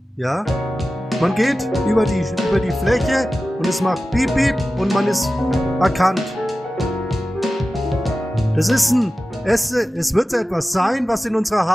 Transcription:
0.45 0.86 D#2 medium
0.45 1.49 D#3 medium
0.45 1.50 D#4 medium
0.45 1.10 F#4 medium
0.45 1.12 C#5 medium
0.45 kick loud
0.45 closed hi-hat medium
0.80 kick medium
0.80 closed hi-hat medium
1.11 1.28 F#4 medium
1.11 1.28 D#5 medium
1.11 snare loud
1.11 closed hi-hat medium
1.29 1.59 G#5 medium
1.44 closed hi-hat medium
1.59 1.74 A#4 medium
1.59 1.89 F#5 medium
1.72 1.99 F#1 medium
1.72 2.51 F#3 medium
1.72 2.51 C#4 medium
1.72 2.37 F4 medium
1.72 2.38 A#4 medium
1.72 kick medium
1.72 closed hi-hat medium
2.06 2.30 F#1 medium
2.06 kick medium
2.06 closed hi-hat medium
2.37 2.67 C#5 medium
2.37 2.67 A#5 medium
2.37 snare loud
2.37 closed hi-hat medium
2.55 kick loud
2.68 2.93 C#2 medium
2.68 2.86 G#4 medium
2.68 2.85 F5 medium
2.68 open hi-hat medium
2.86 3.16 F4 medium
2.86 3.16 C#5 medium
2.86 kick medium
2.99 3.38 D#2 loud
2.99 4.02 D#3 medium
2.99 4.03 C#4 medium
2.99 4.04 F#4 medium
2.99 3.65 D#5 loud
2.99 kick loud
2.99 closed hi-hat medium
3.32 kick medium
3.32 closed hi-hat medium
3.64 3.81 C#5 medium
3.64 3.80 A#5 medium
3.64 snare loud
3.64 closed hi-hat medium
3.81 4.11 G#5 medium
3.96 closed hi-hat medium
4.12 4.26 A#4 medium
4.12 4.42 F#5 medium
4.12 kick medium
4.25 4.51 B1 medium
4.25 5.03 B2 medium
4.25 5.04 B3 medium
4.25 4.90 A#4 medium
4.25 4.91 D#5 loud
4.25 closed hi-hat medium
4.44 kick medium
4.58 4.83 B1 medium
4.58 kick medium
4.58 closed hi-hat medium
4.77 snare soft
4.90 5.07 B4 medium
4.90 5.07 G#5 medium
4.90 snare loud
4.90 closed hi-hat medium
5.06 5.20 C#5 medium
5.06 5.20 A#5 medium
5.22 5.46 C#2 medium
5.22 5.38 D#5 medium
5.22 5.38 B5 medium
5.22 open hi-hat medium
5.38 5.69 A#4 medium
5.38 5.69 F#5 medium
5.51 5.91 D#2 loud
5.51 6.54 D#3 medium
5.51 6.55 D#4 medium
5.51 6.16 F#4 medium
5.51 6.17 C#5 medium
5.51 kick loud
5.51 closed hi-hat medium
5.85 kick medium
5.85 closed hi-hat medium
6.17 6.33 F#4 medium
6.17 6.33 D#5 medium
6.17 snare loud
6.17 closed hi-hat medium
6.34 6.64 G#5 medium
6.49 closed hi-hat medium
6.64 6.80 A#4 medium
6.64 6.95 F#5 medium
6.77 7.04 F#1 loud
6.77 7.56 F#3 medium
6.77 7.57 C#4 medium
6.77 7.43 F4 medium
6.77 7.43 A#4 medium
6.77 kick medium
6.77 closed hi-hat medium
7.11 7.35 F#1 loud
7.11 kick medium
7.11 closed hi-hat medium
7.42 7.73 C#5 medium
7.42 7.72 A#5 medium
7.42 snare loud
7.42 closed hi-hat medium
7.60 kick loud
7.74 7.99 C#2 medium
7.74 7.91 G#4 medium
7.74 7.91 F5 medium
7.74 open hi-hat medium
7.92 8.22 F4 medium
7.92 8.22 C#5 medium
7.92 kick medium
8.04 8.43 D#2 loud
8.04 9.08 D#3 medium
8.04 9.08 C#4 medium
8.04 9.09 F#4 medium
8.04 8.70 D#5 loud
8.04 kick loud
8.04 closed hi-hat medium
8.38 kick medium
8.38 closed hi-hat medium
8.69 8.86 C#5 medium
8.69 8.86 A#5 medium
8.69 snare loud
8.69 closed hi-hat medium
8.86 9.16 G#5 medium
9.01 closed hi-hat medium
9.17 9.31 A#4 medium
9.17 9.48 F#5 medium
9.17 kick medium
9.30 9.56 B1 medium
9.30 10.09 B2 medium
9.30 10.09 B3 medium
9.30 9.95 A#4 medium
9.30 9.96 D#5 loud
9.30 closed hi-hat medium
9.50 kick medium
9.63 9.88 B1 medium
9.63 kick medium
9.63 closed hi-hat medium
9.82 snare soft
9.95 10.13 B4 medium
9.95 10.12 G#5 medium
9.95 closed hi-hat medium
10.11 10.26 C#5 medium
10.11 10.25 A#5 medium
10.27 10.51 A#1 medium
10.27 10.44 D#5 medium
10.27 10.43 B5 medium
10.27 open hi-hat medium
10.43 10.74 A#4 medium
10.43 10.74 F#5 medium
10.43 snare medium

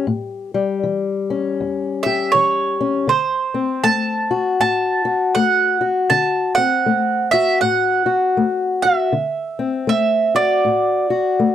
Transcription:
0.00 0.53 G3 medium
0.00 0.47 C#5 medium
0.07 0.77 A2 medium
0.54 3.10 G3 medium
0.83 1.53 E3 medium
1.30 2.79 C#4 medium
1.60 2.29 E2 medium
2.03 3.07 G4 medium
2.03 2.31 E5 medium
2.32 3.04 E3 medium
2.32 3.09 C#5 medium
2.81 3.06 C#4 medium
3.07 3.78 D3 medium
3.07 3.87 C5 medium
3.54 6.13 C4 medium
3.84 4.54 A3 medium
3.84 4.59 A5 loud
4.31 5.05 F#4 medium
4.60 5.30 A2 medium
4.60 5.34 A5 loud
5.05 5.80 F#4 medium
5.35 6.05 A3 medium
5.35 6.09 F#5 medium
5.81 6.61 F#4 medium
6.10 6.80 D3 medium
6.10 6.53 A5 loud
6.55 9.10 C4 medium
6.55 7.31 F#5 medium
6.86 7.56 A3 medium
7.31 8.05 F#4 medium
7.31 7.60 E5 medium
7.61 8.31 A2 medium
7.61 8.86 F#5 medium
8.06 8.82 F#4 medium
8.37 9.07 A3 medium
8.82 9.10 F#4 medium
8.82 9.88 E5 medium
9.12 9.82 D3 medium
9.59 11.54 C4 medium
9.87 10.57 A3 medium
9.87 10.35 E5 medium
10.35 11.09 F#4 medium
10.35 11.54 D5 medium
10.65 11.34 A2 medium
11.10 11.54 F#4 medium
11.39 11.54 A3 medium

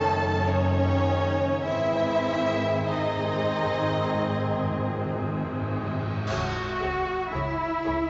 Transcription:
0.00 1.64 F#1 medium
0.00 1.64 F#2 medium
0.00 0.48 D#3 medium
0.00 0.47 A3 loud
0.00 0.46 C#4 medium
0.00 0.48 C#4 medium
0.00 0.47 D#4 medium
0.00 0.48 A4 loud
0.00 0.45 A5 loud
0.00 0.46 A5 loud
0.46 1.61 C#3 medium
0.46 1.63 D#3 medium
0.46 1.64 C#4 loud
0.46 1.62 C#4 medium
0.46 1.62 D#4 medium
0.46 1.64 C#5 medium
0.46 1.64 C#5 loud
0.51 1.64 C#4 medium
1.63 6.07 G#1 medium
1.63 6.07 G#2 medium
1.63 1.73 G#2 soft
1.63 2.84 D#3 medium
1.63 2.86 E3 loud
1.63 2.84 C4 medium
1.63 2.84 E4 loud
1.63 2.84 G#4 medium
1.63 2.83 E5 loud
1.63 2.84 E5 loud
1.75 1.82 G#2 soft
1.84 1.90 G#2 soft
2.01 2.08 G#2 soft
2.10 2.17 G#2 soft
2.18 2.26 G#2 soft
2.27 2.34 G#2 soft
2.35 2.43 G#2 medium
2.45 2.52 G#2 medium
2.53 2.61 G#2 soft
2.62 2.70 G#2 soft
2.71 2.79 G#2 soft
2.80 2.88 G#2 soft
2.86 5.12 D#3 medium
2.86 5.91 D#3 medium
2.86 6.02 C4 medium
2.86 5.90 C4 medium
2.86 5.16 D#4 medium
2.86 6.02 G#4 medium
2.86 5.15 D#5 loud
2.86 5.17 D#5 medium
2.90 2.96 G#2 medium
2.98 3.05 G#2 medium
3.15 3.22 G#2 medium
3.24 3.31 G#2 medium
3.33 3.40 G#2 medium
3.41 3.48 G#2 medium
3.51 3.56 G#2 medium
3.57 3.65 G#2 medium
3.66 3.73 G#2 medium
3.74 3.81 G#2 medium
3.82 3.89 G#2 medium
3.90 3.96 G#2 medium
3.97 4.03 G#2 medium
4.04 4.12 G#2 medium
4.13 4.20 G#2 medium
4.29 4.37 G#2 medium
4.38 4.45 G#2 medium
4.46 4.52 G#2 medium
4.53 4.60 G#2 medium
4.62 4.70 G#2 medium
4.71 4.77 G#2 medium
4.79 4.87 G#2 loud
4.89 4.95 G#2 medium
4.97 5.04 G#2 loud
5.05 5.12 G#2 loud
5.13 5.20 G#2 medium
5.21 5.27 G#2 medium
5.28 5.36 G#2 loud
5.38 5.43 G#2 loud
5.45 5.52 G#2 loud
5.53 5.60 G#2 loud
5.61 5.69 G#2 loud
5.70 5.76 G#2 loud
5.78 5.85 G#2 loud
5.86 5.93 G#2 loud
5.94 6.02 G#2 loud
6.03 6.10 G#2 loud
6.11 6.16 G#2 loud
6.17 6.24 G#2 loud
6.27 6.37 C#2 medium
6.27 7.28 F#4 medium
6.27 6.37 G#4 medium
6.27 6.38 C#5 medium
6.27 6.35 E5 medium
6.27 concert bass drum medium
6.27 crash medium
6.78 6.89 C#2 medium
6.78 6.87 G#4 medium
6.78 6.86 E5 medium
6.82 6.90 C#5 medium
7.31 7.41 C#2 medium
7.31 8.09 E4 medium
7.31 7.40 G#4 medium
7.31 7.42 C#5 medium
7.31 7.39 E5 medium
7.84 7.94 C#2 medium
7.84 7.92 G#4 medium
7.84 7.93 C#5 medium
7.84 7.92 E5 medium

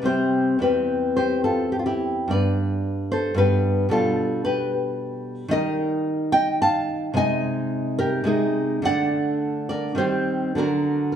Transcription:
0.02 0.58 C3 medium
0.02 0.59 G3 medium
0.02 0.60 C4 medium
0.02 0.59 C5 medium
0.07 0.59 G4 medium
0.59 2.26 E2 medium
0.59 2.27 G3 medium
0.59 2.27 C4 medium
0.59 1.15 B4 medium
0.63 1.14 G4 medium
1.16 1.43 G4 medium
1.16 1.43 C5 medium
1.44 1.71 F4 medium
1.44 1.71 A4 medium
1.72 1.79 G4 medium
1.79 1.85 F4 medium
1.86 2.29 E4 medium
1.86 2.30 G4 medium
2.28 3.33 G2 medium
2.28 3.35 G3 medium
2.28 3.35 B3 medium
2.28 3.09 D5 loud
2.32 3.09 B4 medium
3.12 3.37 A4 medium
3.12 3.37 C5 loud
3.34 3.88 G2 medium
3.34 3.88 G3 medium
3.34 3.89 B3 medium
3.34 3.89 B4 loud
3.39 3.89 G4 medium
3.89 5.46 B2 medium
3.89 5.47 G3 medium
3.89 5.47 D4 medium
3.89 4.41 F4 medium
3.89 4.42 A4 loud
4.45 4.70 G4 medium
4.45 4.70 B4 loud
5.48 7.11 D#3 medium
5.48 7.12 G3 medium
5.48 7.12 D#4 medium
5.48 6.31 D#5 loud
5.53 6.31 A#4 medium
6.32 6.60 D#5 loud
6.32 6.60 G5 loud
6.62 7.13 F5 loud
6.62 7.15 A5 loud
7.14 8.22 C3 medium
7.14 8.22 G#3 medium
7.14 8.23 D#4 medium
7.14 7.95 G#5 loud
7.18 7.95 D#5 loud
7.99 8.25 G4 medium
7.99 8.25 A#4 loud
8.24 8.82 C3 medium
8.24 8.83 G#3 medium
8.24 8.83 D#4 medium
8.24 8.84 G#4 loud
8.82 9.93 D3 medium
8.82 9.94 A3 medium
8.82 9.94 D4 medium
8.82 9.66 F#5 loud
8.86 9.66 D5 medium
9.69 9.97 A#4 medium
9.69 9.97 D5 loud
9.95 10.55 D#3 medium
9.95 10.56 G3 medium
9.95 10.55 C4 medium
9.95 10.56 C5 loud
9.99 10.55 G4 medium
10.55 11.14 D3 medium
10.55 11.15 F#3 medium
10.55 11.15 D4 medium
10.55 11.10 A#4 loud
10.59 11.09 F#4 medium
11.12 11.15 A#4 medium

